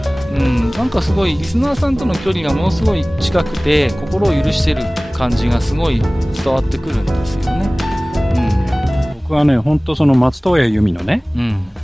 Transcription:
0.00 0.25 C#2 medium
0.00 0.42 D#3 medium
0.00 1.08 G#3 medium
0.00 0.37 C#4 medium
0.00 0.38 F#4 medium
0.00 0.39 B4 loud
0.00 0.30 C#5 medium
0.00 closed hi-hat medium
0.04 0.40 C#5 medium
0.04 maracas medium
0.21 maracas soft
0.35 0.66 B1 medium
0.35 0.44 C#3 medium
0.35 1.07 A3 medium
0.35 1.08 C#4 medium
0.35 1.08 F#4 medium
0.35 1.09 B4 medium
0.35 kick medium
0.40 1.06 D#3 medium
0.40 0.57 B4 medium
0.40 closed hi-hat medium
0.57 maracas soft
0.62 1.26 A4 medium
0.73 finger snap medium
0.73 muted fingered electric bass stroke soft
0.73 snare loud
0.73 closed hi-hat medium
0.73 maracas medium
0.94 1.06 C#2 medium
0.94 maracas soft
1.07 1.66 E2 medium
1.07 1.84 D#3 medium
1.07 1.85 G#3 medium
1.07 1.85 C#4 medium
1.07 1.86 F#4 medium
1.07 1.86 B4 medium
1.07 kick loud
1.07 closed hi-hat medium
1.29 maracas soft
1.44 closed hi-hat medium
1.44 maracas medium
1.63 snare soft
1.63 maracas soft
1.78 kick medium
1.78 closed hi-hat medium
1.78 maracas soft
1.97 2.42 D#3 medium
1.97 2.42 G#3 medium
1.97 2.43 C#4 medium
1.97 2.43 F#4 medium
1.97 2.44 B4 medium
1.97 maracas soft
2.14 finger snap medium
2.14 snare loud
2.14 closed hi-hat medium
2.14 maracas medium
2.32 maracas soft
2.48 2.66 E2 medium
2.48 3.11 D#3 medium
2.48 3.11 G#3 medium
2.48 3.11 C#4 medium
2.48 3.12 F#4 medium
2.48 3.12 B4 medium
2.48 closed hi-hat medium
2.48 maracas soft
2.66 2.80 E3 medium
2.66 kick medium
2.66 maracas soft
2.83 3.13 E2 medium
2.83 kick medium
2.83 closed hi-hat medium
2.83 maracas medium
2.88 3.34 C#5 medium
3.03 maracas soft
3.18 3.35 F#2 medium
3.18 3.81 D#3 medium
3.18 3.82 G#3 medium
3.18 3.82 C#4 medium
3.18 3.83 F#4 medium
3.18 kick medium
3.18 closed hi-hat medium
3.23 3.83 G#4 medium
3.36 3.77 B4 medium
3.36 maracas soft
3.55 finger snap medium
3.55 muted fingered electric bass stroke soft
3.55 snare loud
3.55 closed hi-hat medium
3.55 maracas medium
3.75 3.88 D#2 medium
3.75 snare soft
3.75 maracas soft
3.83 4.29 C#5 medium
3.89 4.20 D#3 medium
3.89 4.21 G#3 medium
3.89 4.21 C#4 medium
3.89 4.22 F#4 medium
3.89 4.22 B4 medium
3.89 closed hi-hat medium
4.11 4.27 G2 medium
4.11 maracas soft
4.23 4.71 F#1 medium
4.23 5.17 C#3 medium
4.23 9.12 E3 medium
4.23 5.18 F#3 medium
4.23 9.12 F#3 medium
4.23 5.19 B3 medium
4.23 9.12 B3 medium
4.23 5.19 E4 medium
4.23 9.12 A4 medium
4.23 kick loud
4.23 closed hi-hat medium
4.23 maracas medium
4.27 5.19 A4 loud
4.27 4.75 D#5 loud
4.44 maracas soft
4.60 kick medium
4.60 closed hi-hat medium
4.60 maracas soft
4.77 5.07 E5 medium
4.77 maracas soft
4.96 finger snap medium
4.96 snare loud
4.96 closed hi-hat medium
4.96 maracas medium
5.13 maracas medium
5.30 6.02 G#1 medium
5.30 5.93 C#3 medium
5.30 5.93 F#3 medium
5.30 5.93 B3 medium
5.30 5.94 E4 medium
5.30 5.40 G#4 medium
5.30 closed hi-hat medium
5.30 maracas soft
5.40 5.97 A4 medium
5.49 kick medium
5.49 maracas soft
5.66 closed hi-hat medium
5.66 maracas medium
5.85 maracas soft
6.01 6.31 F#1 medium
6.01 6.95 C#3 medium
6.01 6.95 F#3 medium
6.01 6.96 B3 medium
6.01 6.96 E4 medium
6.01 6.96 A4 medium
6.01 kick medium
6.01 closed hi-hat medium
6.21 maracas soft
6.36 finger snap medium
6.36 muted fingered electric bass stroke soft
6.36 snare loud
6.36 closed hi-hat medium
6.36 maracas medium
6.58 6.71 G#1 medium
6.58 maracas soft
6.72 closed hi-hat medium
6.93 7.08 G1 medium
6.93 maracas soft
7.07 7.94 F#1 loud
7.07 7.54 C#3 loud
7.07 7.55 F#3 loud
7.07 7.55 B3 loud
7.07 7.56 E4 loud
7.07 7.56 B4 loud
7.07 kick loud
7.07 closed hi-hat medium
7.07 maracas medium
7.26 maracas soft
7.43 closed hi-hat medium
7.43 maracas soft
7.47 7.54 F#5 medium
7.62 8.07 C#3 medium
7.62 8.07 F#3 medium
7.62 8.08 B3 medium
7.62 8.08 E4 medium
7.62 8.08 F#4 medium
7.62 maracas soft
7.79 8.13 A5 loud
7.79 finger snap medium
7.79 snare loud
7.79 closed hi-hat medium
7.79 maracas medium
7.97 maracas soft
8.13 8.31 F#1 medium
8.13 8.75 C#3 medium
8.13 8.76 F#3 medium
8.13 8.76 B3 medium
8.13 8.77 E4 medium
8.13 8.22 A4 medium
8.13 8.35 E5 medium
8.13 closed hi-hat medium
8.13 maracas soft
8.23 8.80 B4 medium
8.31 8.45 F#2 medium
8.31 kick medium
8.35 8.72 G#5 medium
8.35 maracas soft
8.48 8.77 B1 medium
8.48 kick medium
8.48 closed hi-hat medium
8.48 maracas medium
8.67 maracas soft
8.72 8.86 F#5 medium
8.83 9.00 C#2 medium
8.83 9.12 C#3 medium
8.83 9.12 F#3 medium
8.83 9.12 B3 medium
8.83 9.12 E4 medium
8.83 9.12 F#4 medium
8.83 kick medium
8.83 closed hi-hat medium
8.89 9.12 E5 medium
9.02 maracas soft

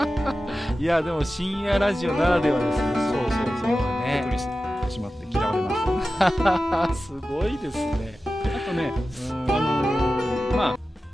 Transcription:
0.00 0.13 B2 medium
0.00 0.70 G#3 medium
0.00 0.67 D4 medium
0.00 0.67 G#4 medium
0.17 0.49 G#2 medium
0.17 kick medium
0.50 0.70 A2 medium
0.69 1.17 B2 medium
0.69 kick medium
1.02 1.53 A4 soft
1.21 1.69 F#3 medium
1.21 kick medium
1.53 2.10 A4 soft
1.72 2.20 F#2 medium
1.72 2.03 B3 soft
1.72 kick medium
2.05 2.54 B3 soft
2.05 2.25 D4 medium
2.10 2.26 F#4 medium
2.24 2.59 F#3 medium
2.24 2.41 D4 medium
2.24 2.42 F#4 medium
2.24 kick medium
2.43 2.59 D4 medium
2.43 3.12 F#4 medium
2.56 2.74 B3 soft
2.60 2.77 A3 medium
2.60 2.77 D4 medium
2.76 3.25 B2 medium
2.76 2.93 A3 medium
2.76 2.94 D4 medium
2.76 kick medium
2.94 3.11 A3 medium
2.94 3.12 D4 medium
3.12 3.29 A3 medium
3.12 3.30 C#4 medium
3.28 3.45 A3 medium
3.28 3.45 C#4 medium
3.28 kick medium
3.46 3.63 A3 medium
3.46 3.63 C#4 medium
3.64 4.84 B3 medium
3.80 4.28 F#2 medium
3.80 4.11 F#3 soft
3.80 kick medium
4.12 4.31 F#3 soft
4.31 4.63 F#3 medium
4.31 kick medium
4.64 4.82 F#3 soft
4.83 5.31 A2 medium
4.83 kick medium
5.34 5.83 E3 medium
5.34 5.52 A4 loud
5.34 kick medium
5.53 5.69 F#4 medium
5.69 6.38 E4 soft
5.69 5.86 A4 loud
5.86 6.35 E3 medium
5.86 6.05 F#4 medium
5.86 kick medium
6.05 6.23 A4 medium
6.23 6.39 F#4 medium
6.38 6.86 E3 medium
6.38 6.91 E4 medium
6.38 kick medium
6.72 6.89 C#4 soft
6.89 7.38 E2 medium
6.89 kick medium
7.23 7.92 G#4 medium
7.41 7.89 E3 medium
7.41 kick medium
7.74 7.92 D4 medium
7.93 8.41 A2 medium
7.93 kick medium
8.26 8.95 G4 medium
8.44 8.93 E3 medium
8.44 kick medium
8.77 8.95 E4 medium
8.96 9.44 B2 medium
8.96 kick medium
9.29 9.47 A4 soft
9.48 9.78 B3 medium
9.48 9.82 A4 loud
9.48 kick medium
9.66 9.99 F#4 medium
9.79 10.29 B3 soft
9.83 10.17 A4 medium
9.99 10.47 B2 medium
9.99 10.34 F#4 medium
9.99 kick medium
10.18 10.76 A4 loud
10.30 10.52 B3 soft
10.36 10.52 F#4 medium
10.51 10.76 C#3 medium
10.51 10.76 B3 medium
10.51 kick medium

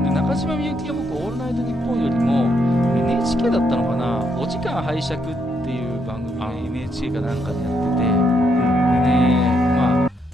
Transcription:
0.00 0.16 E2 medium
0.00 0.16 C#3 medium
0.00 0.16 F#3 medium
0.00 0.16 B3 medium
0.00 10.08 D#4 medium
0.19 5.71 C3 medium
0.81 5.71 A#3 medium
1.11 5.71 F3 medium
5.71 10.08 E2 medium
6.10 10.08 C#3 medium
6.76 10.08 F#3 medium
6.76 10.08 B3 medium

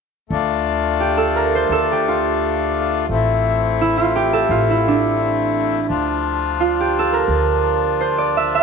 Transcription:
0.29 1.68 D2 medium
0.29 3.05 A3 medium
0.29 3.06 D4 medium
0.34 3.07 F4 medium
1.00 1.92 G4 medium
1.17 1.42 A4 medium
1.36 1.78 A#4 medium
1.55 3.53 C5 medium
1.69 3.07 D2 soft
1.69 3.92 A4 medium
1.92 4.15 G4 medium
2.09 3.87 F4 medium
3.09 4.46 A1 medium
3.09 5.84 A3 medium
3.09 5.85 C4 medium
3.13 5.87 E4 medium
3.81 4.03 E4 medium
3.97 4.50 F4 medium
4.16 6.51 G4 medium
4.33 6.53 A4 medium
4.49 5.86 A1 medium
4.49 4.76 F4 medium
4.70 6.66 E4 medium
4.88 7.68 D4 medium
5.87 7.26 D2 soft
5.87 8.62 F3 medium
5.87 8.62 D4 medium
5.87 8.62 F4 medium
6.60 8.43 F4 medium
6.80 8.62 G4 medium
6.99 7.19 A4 medium
7.13 8.62 A#4 medium
7.28 8.62 D2 medium
8.01 8.62 C5 medium
8.18 8.62 D5 medium
8.37 8.61 E5 medium
8.55 8.62 F5 medium

